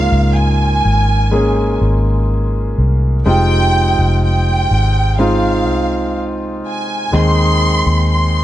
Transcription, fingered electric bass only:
0, 0, Header, 1, 2, 480
1, 0, Start_track
1, 0, Tempo, 967742
1, 1617, Time_signature, 4, 2, 24, 8
1, 4184, End_track
2, 0, Start_track
2, 0, Title_t, "Fingered electric bass"
2, 0, Program_c, 0, 33
2, 60, Note_on_c, 0, 37, 82
2, 399, Note_off_c, 0, 37, 0
2, 422, Note_on_c, 0, 32, 69
2, 880, Note_off_c, 0, 32, 0
2, 899, Note_on_c, 0, 32, 71
2, 1358, Note_off_c, 0, 32, 0
2, 1380, Note_on_c, 0, 36, 62
2, 1602, Note_off_c, 0, 36, 0
2, 1618, Note_on_c, 0, 29, 84
2, 1958, Note_off_c, 0, 29, 0
2, 1978, Note_on_c, 0, 29, 84
2, 2318, Note_off_c, 0, 29, 0
2, 2336, Note_on_c, 0, 32, 66
2, 2817, Note_off_c, 0, 32, 0
2, 2817, Note_on_c, 0, 36, 66
2, 3277, Note_off_c, 0, 36, 0
2, 3538, Note_on_c, 0, 39, 85
2, 3878, Note_off_c, 0, 39, 0
2, 3901, Note_on_c, 0, 39, 74
2, 4184, Note_off_c, 0, 39, 0
2, 4184, End_track
0, 0, End_of_file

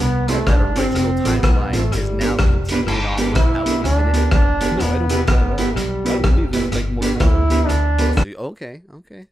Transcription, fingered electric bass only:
0, 0, Header, 1, 2, 480
1, 0, Start_track
1, 0, Key_signature, 1, "major"
1, 0, Tempo, 481541
1, 944, Time_signature, 4, 2, 24, 8
1, 8221, End_track
2, 0, Start_track
2, 0, Title_t, "Fingered electric bass"
2, 0, Program_c, 0, 33
2, 0, Note_on_c, 0, 36, 112
2, 386, Note_off_c, 0, 36, 0
2, 460, Note_on_c, 0, 31, 87
2, 870, Note_off_c, 0, 31, 0
2, 939, Note_on_c, 0, 29, 97
2, 1193, Note_off_c, 0, 29, 0
2, 1238, Note_on_c, 0, 33, 85
2, 1395, Note_off_c, 0, 33, 0
2, 1426, Note_on_c, 0, 35, 86
2, 1677, Note_off_c, 0, 35, 0
2, 1728, Note_on_c, 0, 33, 82
2, 1880, Note_off_c, 0, 33, 0
2, 1902, Note_on_c, 0, 31, 99
2, 2311, Note_off_c, 0, 31, 0
2, 2384, Note_on_c, 0, 29, 81
2, 2792, Note_off_c, 0, 29, 0
2, 2859, Note_on_c, 0, 31, 93
2, 3347, Note_off_c, 0, 31, 0
2, 3347, Note_on_c, 0, 35, 86
2, 3753, Note_off_c, 0, 35, 0
2, 3829, Note_on_c, 0, 38, 98
2, 4235, Note_off_c, 0, 38, 0
2, 4304, Note_on_c, 0, 30, 86
2, 4712, Note_off_c, 0, 30, 0
2, 4785, Note_on_c, 0, 28, 97
2, 5192, Note_off_c, 0, 28, 0
2, 5260, Note_on_c, 0, 31, 84
2, 5669, Note_off_c, 0, 31, 0
2, 5737, Note_on_c, 0, 35, 92
2, 6147, Note_off_c, 0, 35, 0
2, 6220, Note_on_c, 0, 30, 96
2, 6629, Note_off_c, 0, 30, 0
2, 6693, Note_on_c, 0, 31, 100
2, 7104, Note_off_c, 0, 31, 0
2, 7179, Note_on_c, 0, 38, 87
2, 7588, Note_off_c, 0, 38, 0
2, 7657, Note_on_c, 0, 38, 87
2, 8067, Note_off_c, 0, 38, 0
2, 8144, Note_on_c, 0, 30, 93
2, 8221, Note_off_c, 0, 30, 0
2, 8221, End_track
0, 0, End_of_file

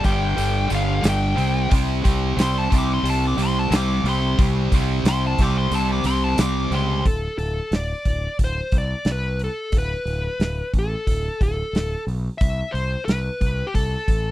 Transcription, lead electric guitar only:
0, 0, Header, 1, 2, 480
1, 0, Start_track
1, 0, Tempo, 667408
1, 1233, Time_signature, 4, 2, 24, 8
1, 10295, End_track
2, 0, Start_track
2, 0, Title_t, "Lead electric guitar"
2, 0, Program_c, 0, 29
2, 36, Note_on_c, 0, 79, 93
2, 500, Note_off_c, 0, 79, 0
2, 538, Note_on_c, 0, 77, 97
2, 759, Note_off_c, 0, 77, 0
2, 784, Note_on_c, 0, 79, 105
2, 1234, Note_off_c, 0, 79, 0
2, 1738, Note_on_c, 0, 84, 119
2, 1841, Note_off_c, 0, 84, 0
2, 1858, Note_on_c, 0, 81, 94
2, 1961, Note_off_c, 0, 81, 0
2, 2002, Note_on_c, 0, 86, 104
2, 2094, Note_off_c, 0, 86, 0
2, 2114, Note_on_c, 0, 84, 96
2, 2209, Note_off_c, 0, 84, 0
2, 2227, Note_on_c, 0, 81, 99
2, 2326, Note_off_c, 0, 81, 0
2, 2356, Note_on_c, 0, 86, 104
2, 2450, Note_off_c, 0, 86, 0
2, 2470, Note_on_c, 0, 84, 102
2, 2567, Note_off_c, 0, 84, 0
2, 2583, Note_on_c, 0, 81, 100
2, 2683, Note_off_c, 0, 81, 0
2, 2702, Note_on_c, 0, 86, 95
2, 2919, Note_off_c, 0, 86, 0
2, 2941, Note_on_c, 0, 84, 112
2, 3158, Note_off_c, 0, 84, 0
2, 3658, Note_on_c, 0, 84, 115
2, 3760, Note_off_c, 0, 84, 0
2, 3789, Note_on_c, 0, 81, 100
2, 3886, Note_off_c, 0, 81, 0
2, 3909, Note_on_c, 0, 86, 94
2, 4006, Note_off_c, 0, 86, 0
2, 4013, Note_on_c, 0, 84, 99
2, 4136, Note_off_c, 0, 84, 0
2, 4136, Note_on_c, 0, 81, 98
2, 4239, Note_off_c, 0, 81, 0
2, 4262, Note_on_c, 0, 86, 94
2, 4360, Note_off_c, 0, 86, 0
2, 4363, Note_on_c, 0, 84, 112
2, 4472, Note_off_c, 0, 84, 0
2, 4487, Note_on_c, 0, 81, 93
2, 4594, Note_off_c, 0, 81, 0
2, 4603, Note_on_c, 0, 86, 97
2, 4829, Note_off_c, 0, 86, 0
2, 4853, Note_on_c, 0, 84, 103
2, 5074, Note_off_c, 0, 84, 0
2, 5078, Note_on_c, 0, 69, 77
2, 5297, Note_off_c, 0, 69, 0
2, 5312, Note_on_c, 0, 69, 74
2, 5558, Note_off_c, 0, 69, 0
2, 5579, Note_on_c, 0, 74, 81
2, 6017, Note_off_c, 0, 74, 0
2, 6072, Note_on_c, 0, 72, 80
2, 6299, Note_off_c, 0, 72, 0
2, 6315, Note_on_c, 0, 74, 78
2, 6540, Note_off_c, 0, 74, 0
2, 6558, Note_on_c, 0, 71, 75
2, 6761, Note_off_c, 0, 71, 0
2, 6789, Note_on_c, 0, 69, 74
2, 7018, Note_off_c, 0, 69, 0
2, 7036, Note_on_c, 0, 71, 80
2, 7708, Note_off_c, 0, 71, 0
2, 7758, Note_on_c, 0, 69, 72
2, 8212, Note_off_c, 0, 69, 0
2, 8220, Note_on_c, 0, 69, 63
2, 8661, Note_off_c, 0, 69, 0
2, 8903, Note_on_c, 0, 76, 92
2, 9150, Note_on_c, 0, 72, 85
2, 9159, Note_off_c, 0, 76, 0
2, 9377, Note_off_c, 0, 72, 0
2, 9387, Note_on_c, 0, 71, 83
2, 9831, Note_on_c, 0, 67, 63
2, 9836, Note_off_c, 0, 71, 0
2, 9880, Note_off_c, 0, 67, 0
2, 9885, Note_on_c, 0, 69, 80
2, 10295, Note_off_c, 0, 69, 0
2, 10295, End_track
0, 0, End_of_file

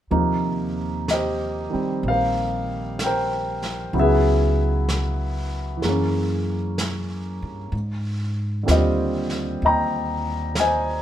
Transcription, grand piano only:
0, 0, Header, 1, 2, 480
1, 0, Start_track
1, 0, Key_signature, -3, "major"
1, 0, Tempo, 949367
1, 64, Time_signature, 4, 2, 24, 8
1, 5568, End_track
2, 0, Start_track
2, 0, Title_t, "Grand piano"
2, 0, Program_c, 0, 0
2, 53, Note_on_c, 0, 53, 42
2, 56, Note_on_c, 0, 48, 41
2, 57, Note_on_c, 0, 58, 43
2, 62, Note_on_c, 0, 63, 46
2, 153, Control_c, 0, 64, 127
2, 559, Note_on_c, 0, 75, 62
2, 570, Note_on_c, 0, 67, 48
2, 572, Note_on_c, 0, 72, 45
2, 859, Note_on_c, 0, 51, 31
2, 868, Note_on_c, 0, 55, 30
2, 875, Note_on_c, 0, 60, 34
2, 1051, Note_off_c, 0, 72, 0
2, 1052, Note_on_c, 0, 77, 73
2, 1053, Note_off_c, 0, 75, 0
2, 1059, Note_on_c, 0, 72, 46
2, 1062, Note_on_c, 0, 70, 48
2, 1503, Note_off_c, 0, 77, 0
2, 1504, Note_off_c, 0, 67, 0
2, 1538, Note_on_c, 0, 79, 71
2, 1539, Note_off_c, 0, 70, 0
2, 1540, Note_off_c, 0, 72, 0
2, 1546, Note_on_c, 0, 70, 57
2, 1547, Note_on_c, 0, 72, 54
2, 1986, Note_off_c, 0, 79, 0
2, 1987, Note_off_c, 0, 51, 0
2, 1989, Note_off_c, 0, 53, 0
2, 1990, Note_off_c, 0, 48, 0
2, 1990, Note_off_c, 0, 58, 0
2, 1990, Note_off_c, 0, 70, 0
2, 1990, Note_off_c, 0, 72, 0
2, 1991, Note_off_c, 0, 55, 0
2, 1991, Note_on_c, 0, 49, 47
2, 1992, Note_on_c, 0, 54, 42
2, 1993, Note_off_c, 0, 63, 0
2, 1994, Note_on_c, 0, 59, 44
2, 1995, Note_off_c, 0, 60, 0
2, 1995, Note_on_c, 0, 64, 50
2, 1999, Control_c, 0, 64, 0
2, 2019, Note_on_c, 0, 68, 53
2, 2020, Note_on_c, 0, 76, 69
2, 2026, Note_on_c, 0, 71, 49
2, 2083, Control_c, 0, 64, 127
2, 2918, Note_on_c, 0, 52, 41
2, 2932, Note_off_c, 0, 68, 0
2, 2940, Note_on_c, 0, 68, 33
2, 2945, Note_off_c, 0, 76, 0
2, 2948, Note_off_c, 0, 71, 0
2, 2950, Note_off_c, 0, 49, 0
2, 2951, Note_off_c, 0, 54, 0
2, 2952, Note_off_c, 0, 59, 0
2, 2952, Note_off_c, 0, 64, 0
2, 2955, Note_on_c, 0, 58, 40
2, 2958, Control_c, 0, 64, 0
2, 2977, Note_on_c, 0, 61, 44
2, 3035, Control_c, 0, 64, 127
2, 3891, Note_off_c, 0, 52, 0
2, 3902, Note_off_c, 0, 68, 0
2, 3909, Note_off_c, 0, 58, 0
2, 3914, Control_c, 0, 64, 0
2, 3920, Note_off_c, 0, 61, 0
2, 3992, Control_c, 0, 64, 127
2, 4365, Note_on_c, 0, 50, 41
2, 4376, Note_on_c, 0, 55, 37
2, 4381, Note_on_c, 0, 60, 38
2, 4387, Note_on_c, 0, 65, 45
2, 4401, Note_on_c, 0, 67, 44
2, 4402, Note_on_c, 0, 72, 46
2, 4405, Note_on_c, 0, 75, 64
2, 4854, Note_off_c, 0, 75, 0
2, 4879, Note_on_c, 0, 75, 50
2, 4881, Note_on_c, 0, 79, 54
2, 4884, Note_on_c, 0, 82, 69
2, 5330, Note_off_c, 0, 67, 0
2, 5330, Note_off_c, 0, 72, 0
2, 5332, Note_off_c, 0, 82, 0
2, 5352, Note_off_c, 0, 75, 0
2, 5358, Note_on_c, 0, 80, 80
2, 5360, Note_on_c, 0, 75, 55
2, 5365, Note_on_c, 0, 72, 47
2, 5568, Note_off_c, 0, 50, 0
2, 5568, Note_off_c, 0, 55, 0
2, 5568, Note_off_c, 0, 60, 0
2, 5568, Note_off_c, 0, 65, 0
2, 5568, Note_off_c, 0, 72, 0
2, 5568, Note_off_c, 0, 75, 0
2, 5568, Note_off_c, 0, 79, 0
2, 5568, Note_off_c, 0, 80, 0
2, 5568, End_track
0, 0, End_of_file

